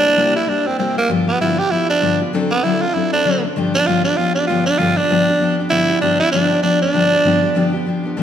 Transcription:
Already playing: D4
0.04 A#3 E4 G4
0.16 C3 G3 A#3 E4 G4
0.35 A#3 E4 G4
0.47 G3 A#3 D4 E4 G4
0.65 A#3 C4 E4 G4
0.78 C3 G3 A#3 C4 E4 G4
0.96 A#3 E4 G4
1.09 G2 D3 F3 B3 F4 G4
1.27 F3 B3 F4 G4
1.40 G2 D3 F3 B3 E4 F4 G4
1.59 F3 B3 F4 G4
1.70 F3 B3 E4 F4 G4
1.89 F3 B3 D4 F4 G4
2.01 G2 D3 F3 B3 F4 G4
2.20 F3 B3 F4 G4
2.33 D3 F#3 C4 D4 A4
2.51 B3 C4 D4 A4
2.64 D3 F#3 C4 D4 E4 A4
2.82 C4 D4 F4 A4
2.94 F#3 C4 D4 E4 A4
3.12 C4 D4 A4
3.25 D3 F#3 C4 D4 A4
3.44 C4 D4 A4
3.56 G2 D3 F3 B3 D4 G4
3.74 F3 B3 D4 G4
3.87 G2 D3 F3 B3 D4 F4 G4
4.04 F3 B3 D4 G4
4.16 F3 B3 D4 F4 G4
4.35 F3 B3 D4 G4
4.48 G2 D3 F3 B3 D4 F4 G4
4.66 F3 B3 D4 G4
4.78 G2 D3 F3 B3 D4 F4 G4
4.97 F3 B3 D4 G4
5.10 G2 D3 F3 B3 D4 G4
5.28 F3 B3 D4 G4
5.40 F3 B3 D4 G4
5.59 F3 B3 D4 G4
5.70 G2 D3 F3 B3 D4 E4 G4
5.89 F3 B3 D4 G4
6.01 G2 D3 F3 B3 D4 G4
6.20 F3 B3 D4 E4 G4
6.32 G2 D3 F3 B3 D4 G4
6.50 F3 B3 D4 G4
6.63 F3 B3 D4 G4
6.81 F3 B3 D4 G4
6.94 G2 D3 F3 B3 D4 G4
7.12 F3 B3 D4 G4
7.24 G2 D3 F3 B3 D4 G4
7.43 F3 B3 D4 G4
7.55 G2 D3 F3 B3 D4 G4
7.73 F3 B3 D4 G4
7.85 F3 B3 D4 G4
8.03 F3 B3 D4 G4
8.17 G2 D3 F3 B3 D4 G4

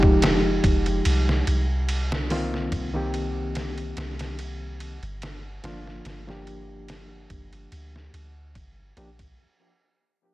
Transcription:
Already playing: F1 F3 G#3 D#4 G4
0.03 kick
0.22 snare, ride
0.64 F1, kick, ride
0.86 ride
1.05 C2, ride
1.29 snare
1.47 C2, ride
1.89 ride
2.12 snare
2.30 D#3 A#3 C4 F4, snare, open hi-hat
2.54 snare
2.72 C2, kick, ride
2.94 D#3 A#3 C4 G4
3.14 ride
3.55 snare, ride
3.78 ride
3.97 C2, snare, ride
4.19 snare, ride
4.39 ride
4.80 ride
5.03 G1, ride
5.22 snare, ride
5.63 G1 F3 A#3 D4 F4, snare, ride
5.87 snare
6.05 G1, snare, ride
6.27 F3 A#3 D4 G4, snare
6.47 ride
6.88 snare, ride
7.30 G1, kick, ride
7.53 ride
7.72 D2, ride
7.96 snare
8.13 D2, ride
8.55 G1, kick, ride
8.97 A#1 F3 A#3 D4 G4, ride
9.19 kick, ride

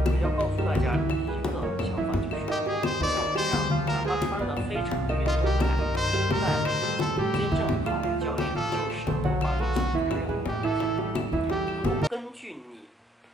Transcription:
Already playing: C2 G3 G4 A#4
0.06 high bongo, high conga, claves
0.22 G2 D#3 D#4 D#5, high bongo, high conga
0.41 high bongo, high conga
0.58 G3 G4 A#4, high bongo, high conga, claves
0.75 C#2 G3 G4 A#4, high bongo, low bongo, high conga
0.93 E3 E4 E5, high conga
1.10 high bongo, high conga, claves
1.27 G#3 G#4 B4, high bongo, high conga
1.45 high bongo, high conga
1.62 F#2 A#3 A#4 C#5, high bongo, high conga
1.79 high bongo, high conga, low conga, claves
1.97 F#2 E3 E4 E5, high conga
2.14 G#2, high bongo, low bongo, high conga
2.31 D#3 D#4 D#5, high bongo, high conga, claves
2.48 D#3 D#4 G4 D#5, high bongo, high conga
2.66 G#3 G4 G#4, high bongo, high conga
2.83 C5, high bongo, high conga, claves
3.00 D#2 D#3 D#4 C5 D5, high bongo, high conga
3.17 high bongo, high conga
3.35 G3 G4 G#4 C5, high bongo, high conga, claves
3.53 D2 G3 G4 G#4, high bongo, low bongo, high conga
3.70 F3 F4 F5, high conga
3.87 A#4, high bongo, high conga, claves
4.05 G#3 G#4 C5, high bongo, high conga
4.22 high bongo, high conga
4.39 G1 B3 B4 D5, high bongo, high conga
4.57 high bongo, high conga, low conga, claves
4.74 B1 F3 F4 F5, high conga
4.91 C2, high bongo, low bongo, high conga
5.08 D#3 D#4 D#5, high bongo, high conga, claves
5.26 D#3 D#4 F4 D#5, high bongo, high conga
5.43 G3 G4 A#4, high bongo, high conga
5.60 A#4, high bongo, high conga, claves
5.78 G2 D#3 D#4 D#5, high bongo, high conga
5.95 C5, high bongo, high conga
6.13 G3 G4 A#4, high bongo, high conga, claves
6.30 A2 G3 G4 A#4, high bongo, low bongo, high conga
6.47 D#3 D#4 D#5, high conga
6.65 C5, high bongo, high conga, claves
6.82 G3 G4 A4, high bongo, high conga
6.99 A4, high bongo, high conga
7.17 A2 G3 G4 A4, high bongo, high conga
7.34 high bongo, high conga, claves
7.51 E2 E3 E4 E5, high conga
7.69 D2, high bongo, low bongo, low conga
7.86 F3 F4 F5, high bongo, low conga, claves
8.03 F3 F4 F5, high bongo, high conga
8.21 A3 A4 C5, high bongo, high conga
8.38 G4, high bongo, high conga, claves
8.55 A1 F3 F4 A4 F5, high bongo, high conga
8.72 A3 A4 C5, high bongo, high conga
8.90 high bongo, high conga, claves
9.07 B1 A3 A4 C5, high bongo, low bongo, high conga
9.24 F#3 F#4 F#5, high conga
9.41 F4, high bongo, high conga, claves
9.59 A3 F#4 A4 B4, high bongo, high conga
9.76 high bongo, high conga
9.93 E2 E3 E4 E5, high bongo, high conga
10.11 G#3 G#4 B4, high bongo, high conga, low conga, claves
10.28 B1 G#3 G#4 B4, high conga, low conga
10.45 A1 G4, high bongo, low bongo, high conga
10.63 E3 E4 A4 E5, high bongo, high conga, claves
10.80 E3 E4 E5, high bongo, high conga
10.98 G3 G4 A4, high bongo, high conga
11.15 high bongo, high conga, claves
11.32 E2 E3 E4 E5, high bongo, high conga
11.50 G3 G4 A4, high bongo, high conga
11.67 high bongo, high conga, claves
11.84 G#1 G3 G4 A4, high bongo, low bongo, high conga
12.02 D#3 D#4 A#4 D#5, high conga

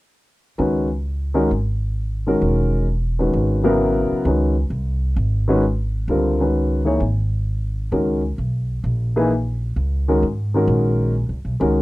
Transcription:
0.58 C#2 D#3 G#3 C#4 F#4 B4
1.34 D#3 G#3 C#4 F#4 A#4
1.51 G#1
2.27 D#3 G#3 C#4 F#4 A#4
2.42 E1
3.19 D#3 G#3 C#4 F#4 B4
3.33 G#1
3.63 C#3 F#3 B3 E4 A#4
4.11 muted upright bass stroke
4.25 C#2 D#3 G#3 C#4 F#4 B4
4.70 C2
5.16 G#1
5.48 D#3 G#3 C#4 F#4 B4
6.08 C#2 D3 G3 C4 F4 A#4
6.40 D#3 G#3 C#4 F#4 B4
6.85 E3 A#3 D#4 G#4 C#5
7.00 G#1
7.92 C#2 D#3 G#3 C#4 F#4 A#4
8.38 B1
8.84 A#1
9.16 E3 A#3 D#4 G#4 B4
9.76 C#2
10.08 D#3 G#3 C#4 F#4 A#4
10.22 G#2
10.54 D#3 G#3 C#4 F#4 A#4
10.67 A#1
11.29 C#2
11.45 B1
11.60 C#2 D#3 G#3 C#4 F#4 A#4

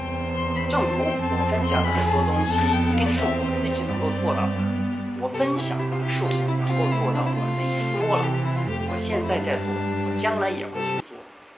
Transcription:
Already playing: E2 C4 C5 G5
0.32 C6
0.56 B5
0.76 A5
0.99 G5
1.21 F2 A5
1.64 C6
1.85 G#4 B5
2.07 A5
2.29 G#5
2.50 F2 B3 A4 A5
2.73 G5
2.94 F5
3.06 D5
3.15 E2 C4 G4 E5
3.41 C5
3.54 B4
3.66 C5
3.88 G2 C4 G4 D5
4.61 B3
5.33 C3 G4 A4 C5
5.56 E4 G4 E5
5.79 E4 G4 C5
5.92 F4
6.02 E4 G4 E5
6.24 F4 G4 C5
6.47 E4 E5
6.59 G4
6.70 C4 F4 C5
6.92 A3 E4 A4
7.14 C4 D4 C5
7.26 E4
7.35 A3 F4 A4
7.57 C4 C5
7.80 A3 A4
8.01 C3 E3 A4 C5
8.24 G4
8.45 E4
8.56 F4
8.67 F2 A3 G4 C5
8.88 F4
9.12 F4
9.23 E4
9.35 G2 G3 D4 B4
10.75 C3 G3 A4 C5

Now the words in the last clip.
正如我分享的很多东西，一定是我自己能够做到的。我分享的是我能够做到，我自己说了，我现在在做，我将来也会去做，